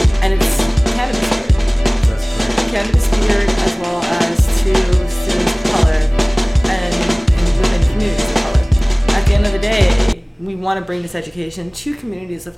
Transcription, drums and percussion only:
0.01 kick, snare, closed hi-hat
0.05 closed hi-hat
0.13 snare
0.22 closed hi-hat
0.41 snare, closed hi-hat
0.50 snare
0.59 snare, closed hi-hat
0.68 snare
0.77 kick, closed hi-hat
0.86 snare, closed hi-hat
0.95 closed hi-hat, open hi-hat
1.04 snare
1.13 snare, closed hi-hat
1.22 snare
1.31 snare, closed hi-hat
1.40 snare
1.49 kick, closed hi-hat
1.58 snare
1.67 snare, closed hi-hat
1.76 closed hi-hat
1.86 snare, closed hi-hat
1.95 snare
2.03 kick, closed hi-hat
2.22 closed hi-hat, open hi-hat
2.39 snare, closed hi-hat
2.49 snare
2.57 snare, closed hi-hat
2.67 snare
2.76 snare, closed hi-hat
2.80 snare, closed hi-hat
2.85 snare, closed hi-hat
2.94 kick, closed hi-hat
3.03 snare
3.12 snare, closed hi-hat
3.21 snare, closed hi-hat
3.29 snare, closed hi-hat
3.39 snare
3.48 snare, closed hi-hat
3.57 snare, closed hi-hat
3.66 snare, closed hi-hat
3.84 snare, closed hi-hat, open hi-hat
4.02 snare, closed hi-hat
4.12 snare
4.20 snare, closed hi-hat
4.30 snare
4.38 kick, closed hi-hat
4.48 snare
4.56 snare, closed hi-hat
4.66 closed hi-hat
4.74 snare, closed hi-hat
4.84 snare
4.92 kick, closed hi-hat
5.10 closed hi-hat, open hi-hat
5.29 snare, closed hi-hat
5.38 snare
5.47 snare, closed hi-hat
5.56 snare
5.64 snare, closed hi-hat
5.69 snare, closed hi-hat
5.74 snare, closed hi-hat
5.78 snare, closed hi-hat
5.83 kick, closed hi-hat
5.92 snare
6.01 closed hi-hat
6.19 snare, closed hi-hat
6.28 snare
6.37 snare, closed hi-hat
6.47 snare
6.55 kick, closed hi-hat
6.64 snare, closed hi-hat
6.73 closed hi-hat, open hi-hat
6.83 snare
6.91 snare, closed hi-hat
7.01 snare
7.09 snare, closed hi-hat
7.18 snare
7.27 kick, closed hi-hat
7.37 snare
7.45 snare, closed hi-hat
7.55 closed hi-hat
7.64 snare, closed hi-hat
7.73 snare
7.82 kick, closed hi-hat
8.00 closed hi-hat, open hi-hat
8.18 snare, closed hi-hat
8.27 snare
8.36 snare, closed hi-hat
8.46 snare
8.54 kick, closed hi-hat
8.63 closed hi-hat
8.72 kick, closed hi-hat
8.81 snare
8.90 snare, closed hi-hat
9.00 closed hi-hat
9.08 snare, closed hi-hat
9.17 snare
9.26 kick, snare, closed hi-hat
9.35 kick
9.45 snare, closed hi-hat
9.63 closed hi-hat
9.71 snare
9.81 snare, closed hi-hat
9.90 snare, closed hi-hat
9.98 snare, closed hi-hat
10.08 snare, closed hi-hat

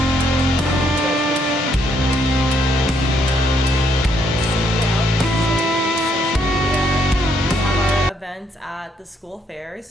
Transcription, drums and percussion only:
0.20 ride
0.59 snare, ride
0.97 ride
1.36 ride
1.74 kick, ride
2.13 ride
2.51 ride
2.89 snare, ride
3.28 ride
3.67 ride
4.05 kick, ride
4.43 ride
4.82 ride
5.20 snare, ride
5.58 ride
5.98 ride
6.35 kick, ride
6.74 ride
7.12 kick, ride
7.51 snare, ride
7.89 ride

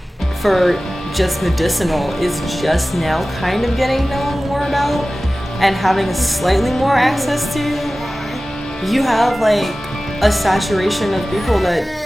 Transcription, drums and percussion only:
0.22 kick, floor tom
0.54 floor tom
0.85 floor tom
1.17 kick, floor tom
1.48 kick, floor tom, mid tom
1.64 floor tom
1.80 floor tom
1.96 floor tom
2.43 floor tom, mid tom
2.73 kick, floor tom
3.06 floor tom
3.37 floor tom
3.68 kick, floor tom
3.99 kick, floor tom, mid tom
4.14 floor tom
4.29 floor tom
4.45 floor tom
4.93 floor tom, mid tom
5.23 kick, floor tom
5.55 floor tom
5.86 floor tom
6.18 kick, floor tom
6.49 kick, floor tom, mid tom
6.64 floor tom
6.79 floor tom
6.95 floor tom
7.42 floor tom, mid tom
9.62 snare
9.92 mid tom
10.08 floor tom
10.22 kick, floor tom, crash
10.54 floor tom, mid tom
10.70 floor tom
11.01 floor tom
11.17 floor tom, mid tom
11.32 floor tom
11.47 kick, floor tom

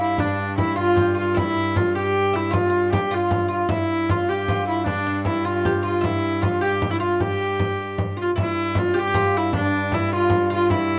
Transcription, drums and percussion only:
0.18 frame drum
0.39 frame drum
0.58 frame drum
0.97 frame drum
1.18 frame drum
1.37 frame drum
1.57 frame drum
1.76 frame drum
2.35 frame drum
2.53 frame drum
2.93 frame drum
3.31 frame drum
3.69 frame drum
3.90 frame drum
4.09 frame drum
4.48 frame drum
4.67 frame drum
4.86 frame drum
5.06 frame drum
5.25 frame drum
5.65 frame drum
6.04 frame drum
6.24 frame drum
6.43 frame drum
6.82 frame drum
7.02 frame drum
7.20 frame drum
7.59 frame drum
7.98 frame drum
8.38 frame drum
8.56 frame drum
8.75 frame drum
9.14 frame drum
9.34 frame drum
9.53 frame drum
9.74 frame drum
9.92 frame drum
10.30 frame drum
10.70 frame drum
10.90 frame drum

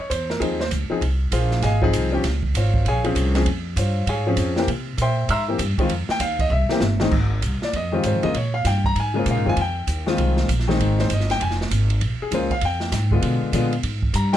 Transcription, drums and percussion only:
0.10 kick, hi-hat pedal, ride
0.30 snare
0.41 kick, ride
0.60 snare
0.71 kick, hi-hat pedal, ride
1.01 kick, ride
1.32 kick, hi-hat pedal, ride
1.51 snare
1.62 kick, snare, ride
1.82 kick
1.93 kick, hi-hat pedal, ride
2.23 kick, snare, ride
2.43 kick
2.54 kick, hi-hat pedal, ride
2.74 kick
2.85 kick, ride
3.04 ride
3.15 kick, hi-hat pedal, ride
3.35 snare, ride
3.46 kick, ride
3.76 kick, hi-hat pedal, ride
4.07 kick, ride
4.37 kick, hi-hat pedal, ride
4.56 snare
4.68 kick, ride
4.98 kick, hi-hat pedal, ride
5.28 kick, ride
5.59 kick, hi-hat pedal, ride
5.78 kick, ride
5.89 kick, ride
6.09 snare
6.20 kick, hi-hat pedal, ride
6.39 kick, ride
6.69 snare
6.81 snare, hi-hat pedal
7.00 snare
7.11 kick, crash
7.42 kick, hi-hat pedal, ride
7.62 snare
7.73 kick, ride
8.03 kick, hi-hat pedal, ride
8.23 ride
8.34 kick, ride
8.65 kick, snare, hi-hat pedal, ride
8.84 kick
8.96 kick, ride
9.26 kick, hi-hat pedal, ride
9.57 kick, ride
9.87 kick, hi-hat pedal, ride
10.07 snare
10.18 kick, ride
10.37 snare
10.49 kick, hi-hat pedal, ride
10.59 snare
10.70 snare
10.79 kick, ride
10.99 snare
11.10 kick, hi-hat pedal, ride
11.20 snare
11.30 snare, ride
11.40 kick, ride
11.51 snare
11.61 snare
11.71 kick, hi-hat pedal, ride
11.90 ride
12.01 kick, ride
12.31 kick, hi-hat pedal, ride
12.50 kick, ride
12.61 kick, ride
12.80 snare
12.92 kick, snare, hi-hat pedal, ride
13.11 kick
13.22 kick, ride
13.53 kick, hi-hat pedal, ride
13.73 ride
13.83 kick, ride
14.02 kick
14.14 kick, hi-hat pedal, ride

